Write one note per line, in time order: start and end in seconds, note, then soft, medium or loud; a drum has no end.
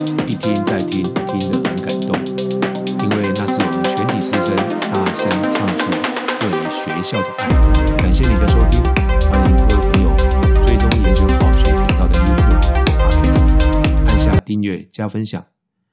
0.00 6.53 C3 medium
0.00 0.34 D#3 medium
0.00 6.53 C4 medium
0.00 0.34 D#4 loud
0.00 riser medium
0.07 closed hi-hat medium
0.18 0.26 C4 medium
0.18 kick loud
0.18 snare soft
0.18 closed hi-hat medium
0.31 closed hi-hat medium
0.43 1.07 F3 medium
0.43 1.07 F4 loud
0.43 0.50 C5 medium
0.43 open hi-hat medium
0.56 closed hi-hat medium
0.67 0.75 G4 loud
0.67 kick loud
0.67 snare medium
0.67 closed hi-hat medium
0.80 0.90 D#4 medium
0.80 closed hi-hat medium
0.92 open hi-hat loud
1.04 1.11 G4 medium
1.04 closed hi-hat medium
1.16 3.51 G3 medium
1.16 3.51 G4 loud
1.16 kick loud
1.16 snare medium
1.16 closed hi-hat medium
1.29 1.36 C5 loud
1.29 closed hi-hat medium
1.40 open hi-hat medium
1.53 1.60 C4 loud
1.53 closed hi-hat medium
1.65 1.72 C4 loud
1.65 kick loud
1.65 snare medium
1.65 closed hi-hat medium
1.78 closed hi-hat medium
1.89 1.94 C5 medium
1.89 open hi-hat loud
2.02 closed hi-hat medium
2.14 2.21 C4 medium
2.14 kick loud
2.14 snare medium
2.14 closed hi-hat medium
2.26 closed hi-hat medium
2.38 2.45 C5 medium
2.38 open hi-hat medium
2.51 closed hi-hat medium
2.62 2.70 G4 loud
2.62 kick loud
2.62 snare medium
2.62 closed hi-hat medium
2.75 2.85 D#4 medium
2.75 closed hi-hat medium
2.87 open hi-hat loud
2.99 3.06 G4 medium
2.99 closed hi-hat medium
3.11 kick loud
3.11 snare medium
3.11 closed hi-hat medium
3.24 3.31 C5 loud
3.24 closed hi-hat medium
3.36 open hi-hat medium
3.48 3.55 C4 loud
3.48 closed hi-hat medium
3.60 4.24 G3 medium
3.60 3.67 C4 loud
3.60 4.24 G4 loud
3.60 kick loud
3.60 snare medium
3.60 closed hi-hat medium
3.73 closed hi-hat medium
3.84 3.89 C5 medium
3.84 snare medium
3.84 open hi-hat loud
3.97 closed hi-hat medium
4.09 4.16 C4 medium
4.09 kick loud
4.09 snare medium
4.09 closed hi-hat medium
4.21 closed hi-hat medium
4.33 4.97 F3 medium
4.33 4.97 F4 loud
4.33 4.41 C5 medium
4.33 snare medium
4.33 open hi-hat loud
4.46 closed hi-hat medium
4.58 4.65 G4 loud
4.58 kick loud
4.58 snare medium
4.58 closed hi-hat medium
4.70 4.81 D#4 medium
4.70 closed hi-hat medium
4.82 snare medium
4.82 open hi-hat loud
4.95 5.01 G4 medium
4.95 closed hi-hat medium
5.06 6.53 D#3 medium
5.06 6.53 D#4 loud
5.06 kick loud
5.06 snare medium
5.06 closed hi-hat medium
5.19 5.26 C5 loud
5.19 closed hi-hat medium
5.31 snare medium
5.31 open hi-hat medium
5.43 5.50 C4 loud
5.43 closed hi-hat medium
5.55 5.63 C4 loud
5.55 kick loud
5.55 snare medium
5.55 closed hi-hat medium
5.68 snare medium
5.68 closed hi-hat medium
5.79 5.84 C5 medium
5.79 snare medium
5.79 open hi-hat loud
5.92 snare medium
5.92 closed hi-hat medium
6.04 6.11 C4 medium
6.04 kick loud
6.04 snare loud
6.04 closed hi-hat medium
6.16 snare medium
6.16 closed hi-hat medium
6.28 6.36 C5 medium
6.28 snare loud
6.28 open hi-hat loud
6.41 snare medium
6.41 closed hi-hat medium
6.53 6.60 G4 loud
6.65 6.76 D#4 medium
6.90 6.97 G4 medium
7.14 7.21 C5 loud
7.38 7.45 C4 loud
7.50 8.14 D#3 loud
7.50 8.14 D#3 medium
7.50 7.58 C4 loud
7.50 8.14 D#4 loud
7.50 kick loud
7.50 closed hi-hat soft
7.50 impact medium
7.63 7.72 C2 medium
7.63 closed hi-hat soft
7.75 7.84 C2 loud
7.75 7.79 C5 medium
7.75 open hi-hat loud
7.87 7.96 G1 medium
7.87 closed hi-hat soft
7.99 8.06 C4 medium
7.99 finger snap loud
7.99 kick loud
7.99 closed hi-hat soft
8.12 8.21 C2 medium
8.12 closed hi-hat soft
8.23 8.33 C2 loud
8.23 8.87 F3 loud
8.23 8.87 F3 medium
8.23 8.87 F4 loud
8.23 8.31 C5 medium
8.23 open hi-hat medium
8.36 8.45 C2 medium
8.36 closed hi-hat soft
8.48 8.55 G4 loud
8.48 kick loud
8.48 closed hi-hat soft
8.60 8.69 C2 medium
8.60 8.71 D#4 medium
8.60 closed hi-hat soft
8.72 8.82 C2 loud
8.72 open hi-hat loud
8.85 8.94 C2 medium
8.85 8.92 G4 medium
8.85 closed hi-hat soft
8.96 11.31 G3 medium
8.96 11.31 G3 loud
8.96 11.31 G4 loud
8.96 finger snap loud
8.96 kick loud
8.96 closed hi-hat soft
9.09 9.18 C2 medium
9.09 9.16 C5 loud
9.21 9.30 D2 loud
9.21 open hi-hat medium
9.34 9.42 C2 medium
9.34 9.40 C4 loud
9.34 closed hi-hat soft
9.45 9.53 C4 loud
9.45 kick loud
9.45 closed hi-hat soft
9.58 9.67 C2 medium
9.58 closed hi-hat soft
9.70 9.79 C2 loud
9.70 9.74 C5 medium
9.70 open hi-hat loud
9.82 9.91 G1 medium
9.82 closed hi-hat soft
9.94 10.02 C4 medium
9.94 finger snap loud
9.94 kick loud
9.94 closed hi-hat soft
10.07 10.16 C2 medium
10.07 closed hi-hat soft
10.18 10.28 C2 loud
10.18 10.26 C5 medium
10.18 open hi-hat loud
10.31 10.40 C2 medium
10.31 closed hi-hat soft
10.43 10.50 G4 loud
10.43 kick loud
10.43 closed hi-hat soft
10.55 10.64 C2 medium
10.55 10.66 D#4 medium
10.55 closed hi-hat soft
10.67 10.77 C2 medium
10.67 open hi-hat loud
10.80 10.89 C2 medium
10.80 10.87 G4 medium
10.80 closed hi-hat soft
10.92 finger snap loud
10.92 kick loud
10.92 closed hi-hat soft
11.04 11.13 C2 medium
11.04 11.11 C5 loud
11.16 11.26 D2 loud
11.16 open hi-hat medium
11.29 11.38 C2 loud
11.29 11.36 C4 loud
11.29 closed hi-hat soft
11.40 12.04 G3 loud
11.40 12.04 G3 medium
11.40 11.48 C4 loud
11.40 12.04 G4 loud
11.40 kick loud
11.40 closed hi-hat soft
11.53 11.62 C2 medium
11.53 closed hi-hat soft
11.65 11.74 C2 loud
11.65 11.69 C5 medium
11.65 open hi-hat loud
11.77 11.86 G1 medium
11.77 closed hi-hat soft
11.89 11.97 C4 medium
11.89 finger snap loud
11.89 kick loud
11.89 closed hi-hat soft
12.02 12.11 C2 medium
12.02 closed hi-hat soft
12.14 12.23 C2 loud
12.14 12.77 F3 loud
12.14 12.77 F3 medium
12.14 12.77 F4 loud
12.14 12.21 C5 medium
12.14 open hi-hat loud
12.26 12.35 C2 medium
12.26 closed hi-hat soft
12.38 12.45 G4 loud
12.38 kick loud
12.38 closed hi-hat soft
12.51 12.60 C2 medium
12.51 12.61 D#4 medium
12.51 closed hi-hat soft
12.62 12.72 C2 loud
12.62 open hi-hat loud
12.75 12.84 C2 medium
12.75 12.82 G4 medium
12.75 closed hi-hat soft
12.87 14.39 D#3 medium
12.87 14.39 D#3 loud
12.87 14.39 D#4 loud
12.87 finger snap loud
12.87 kick loud
12.87 closed hi-hat soft
12.99 13.08 C2 medium
12.99 13.06 C5 loud
13.11 13.21 D2 loud
13.11 open hi-hat medium
13.24 13.33 C2 loud
13.24 13.31 C4 loud
13.24 closed hi-hat soft
13.36 13.43 C4 loud
13.36 kick loud
13.36 closed hi-hat soft
13.48 13.57 C2 medium
13.48 closed hi-hat soft
13.60 13.70 C2 loud
13.60 13.64 C5 medium
13.60 open hi-hat loud
13.73 13.81 G1 medium
13.73 closed hi-hat soft
13.84 13.92 C4 medium
13.84 finger snap loud
13.84 kick loud
13.84 closed hi-hat soft
13.97 14.06 C2 medium
13.97 closed hi-hat soft
14.09 14.18 C2 loud
14.09 14.16 C5 medium
14.09 open hi-hat loud
14.21 14.30 C2 loud
14.21 closed hi-hat soft
14.33 14.39 G4 loud
14.33 kick loud
14.33 closed hi-hat soft